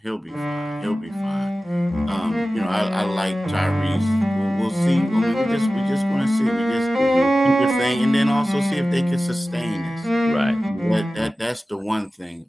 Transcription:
0.31 0.81 D3 medium
0.83 0.91 A3 medium
1.10 1.65 G3 soft
1.65 1.93 F3 medium
1.93 2.07 D2 medium
2.09 2.14 G3 medium
2.22 2.35 A3 medium
2.33 2.47 A#3 medium
2.45 2.59 A3 medium
2.58 2.72 G3 medium
2.70 3.44 F#3 medium
3.46 3.92 G2 medium
3.46 3.96 D3 medium
3.96 4.21 A3 medium
4.21 4.71 G3 medium
4.71 4.95 F3 medium
4.98 5.09 G3 medium
5.10 5.21 A3 medium
5.22 5.33 A#3 medium
5.35 5.46 C4 medium
5.47 5.57 A#3 medium
5.58 5.69 A3 medium
5.71 6.18 G3 medium
6.21 6.44 A3 medium
6.46 6.95 A#3 medium
6.95 7.20 C4 medium
7.22 7.71 C#4 medium
7.70 7.96 B3 medium
7.96 8.46 A3 medium
8.47 8.72 G3 medium
8.74 9.25 F3 medium
9.50 10.01 E3 medium
10.06 10.34 A#3 medium
10.34 10.62 A3 medium
10.63 10.68 G3 medium
10.79 10.92 F3 soft
10.92 11.21 E3 medium
11.19 11.33 D2 soft
11.19 11.33 D3 soft

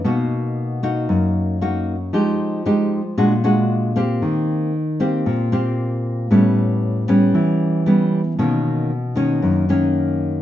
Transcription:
0.04 1.06 B2 medium
0.04 0.79 A#3 medium
0.04 0.79 D#4 soft
0.04 0.79 F#4 medium
0.83 1.57 A#3 medium
0.83 1.57 D#4 medium
0.83 1.57 F#4 medium
1.09 2.11 F#2 medium
1.61 1.95 A#3 soft
1.61 1.95 D#4 medium
1.61 1.95 F#4 medium
2.13 3.15 F3 medium
2.13 2.61 G#3 medium
2.13 2.61 D#4 medium
2.13 2.61 G4 medium
2.66 3.00 G#3 medium
2.66 3.01 D#4 medium
2.66 3.01 G4 medium
3.18 4.19 A#2 medium
3.18 3.33 G#3 medium
3.18 3.33 D4 medium
3.18 3.33 F#4 medium
3.44 3.92 G#3 medium
3.44 3.92 D4 medium
3.44 3.92 F#4 medium
3.96 4.72 A#3 medium
3.96 4.72 C4 medium
3.96 4.72 G4 medium
4.22 5.23 D#3 medium
5.00 5.48 A#3 medium
5.00 5.48 C4 medium
5.00 5.48 G4 medium
5.26 6.28 A#2 medium
5.52 6.26 A#3 medium
5.52 6.26 C4 medium
5.52 6.27 G4 medium
6.31 7.32 A2 medium
6.31 7.04 G3 soft
6.31 7.05 B3 medium
6.31 7.05 C#4 medium
7.08 7.82 G3 medium
7.08 7.82 B3 medium
7.08 7.83 C#4 medium
7.34 8.36 E3 medium
7.86 8.20 G3 medium
7.86 8.20 B3 medium
7.86 8.20 C#4 medium
8.39 9.40 B2 medium
8.39 8.90 D#3 medium
8.39 8.91 A#3 soft
8.39 8.91 C#4 medium
9.16 9.64 D#3 medium
9.16 9.64 A#3 medium
9.16 9.65 C#4 medium
9.42 10.41 F#2 medium
9.69 10.41 D#3 medium
9.69 10.41 A#3 medium
9.69 10.41 C#4 medium

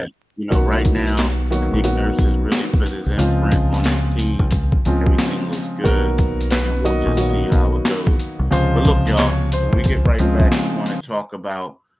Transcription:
0.50 1.69 B1 loud
0.50 1.45 D#3 medium
0.50 1.45 F#3 medium
0.50 1.45 A#3 medium
0.50 1.45 B3 medium
0.50 1.45 F#4 loud
0.50 kick loud
0.50 closed hi-hat medium
0.85 kick loud
0.85 closed hi-hat medium
1.07 closed hi-hat medium
1.17 snare loud
1.17 clap medium
1.17 closed hi-hat loud
1.50 1.82 D#3 medium
1.50 1.82 F#3 medium
1.50 1.82 A#3 medium
1.50 1.83 B3 medium
1.50 1.83 F#4 loud
1.50 closed hi-hat medium
1.73 2.09 A#1 medium
1.83 3.10 D#3 medium
1.83 3.10 F#3 medium
1.83 3.10 A#3 medium
1.83 3.10 B3 medium
1.83 3.10 F#4 loud
1.83 closed hi-hat loud
2.18 2.45 B1 medium
2.18 kick medium
2.18 closed hi-hat medium
2.52 snare loud
2.52 clap medium
2.52 closed hi-hat medium
2.74 kick loud
2.86 closed hi-hat medium
3.06 3.16 C2 medium
3.17 4.36 C#2 loud
3.17 4.74 C#3 medium
3.17 4.75 F3 medium
3.17 4.75 G#3 medium
3.17 4.75 C4 medium
3.17 4.75 F4 loud
3.17 closed hi-hat medium
3.52 kick loud
3.52 closed hi-hat medium
3.73 snare soft
3.73 closed hi-hat medium
3.84 snare loud
3.84 clap medium
3.84 closed hi-hat loud
4.19 closed hi-hat medium
4.39 4.76 C#2 medium
4.39 kick medium
4.51 kick medium
4.51 closed hi-hat loud
4.72 kick medium
4.85 5.12 C#2 medium
4.85 5.79 C#3 medium
4.85 5.80 F3 medium
4.85 5.80 G#3 medium
4.85 5.80 C4 medium
4.85 5.80 F4 medium
4.85 closed hi-hat medium
5.06 kick loud
5.18 snare loud
5.18 clap medium
5.18 closed hi-hat medium
5.52 snare soft
5.52 closed hi-hat medium
5.83 7.02 B1 loud
5.83 6.78 D#3 medium
5.83 6.78 F#3 medium
5.83 6.78 A#3 medium
5.83 6.79 B3 medium
5.83 6.79 F#4 loud
5.83 6.48 A#4 medium
5.83 kick loud
5.83 closed hi-hat loud
6.18 kick loud
6.18 closed hi-hat medium
6.40 closed hi-hat medium
6.50 6.82 B4 medium
6.50 snare loud
6.50 clap medium
6.50 closed hi-hat loud
6.84 7.15 D#3 medium
6.84 7.15 F#3 medium
6.84 7.16 A#3 medium
6.84 7.16 B3 medium
6.84 7.16 F#4 loud
6.84 7.36 D#5 medium
6.84 closed hi-hat medium
7.06 7.42 A#1 medium
7.17 8.43 D#3 loud
7.17 8.43 F#3 medium
7.17 8.43 A#3 loud
7.17 8.43 B3 medium
7.17 8.43 F#4 loud
7.17 closed hi-hat loud
7.52 7.78 B1 loud
7.52 kick loud
7.52 closed hi-hat medium
7.85 snare loud
7.85 clap medium
7.85 closed hi-hat medium
8.07 kick loud
8.19 closed hi-hat medium
8.39 8.49 C2 loud
8.50 9.69 C#2 loud
8.50 10.08 C3 medium
8.50 10.08 C#3 medium
8.50 10.08 F3 medium
8.50 10.08 G#3 medium
8.50 10.08 F4 loud
8.50 9.15 C5 loud
8.50 closed hi-hat medium
8.85 kick loud
8.85 closed hi-hat medium
9.06 snare soft
9.06 closed hi-hat medium
9.17 9.48 C#5 medium
9.17 snare loud
9.17 clap medium
9.17 closed hi-hat loud
9.52 10.03 C5 medium
9.52 closed hi-hat medium
9.73 10.09 C#2 medium
9.73 kick loud
9.84 kick medium
9.84 closed hi-hat loud
10.05 kick medium
10.18 10.45 C#2 loud
10.18 11.01 C#3 medium
10.18 11.01 F3 medium
10.18 11.01 G#3 medium
10.18 11.01 C4 medium
10.18 11.01 F4 loud
10.18 closed hi-hat medium
10.40 kick loud
10.52 snare loud
10.52 clap medium
10.52 closed hi-hat loud
10.86 snare soft
10.86 closed hi-hat medium

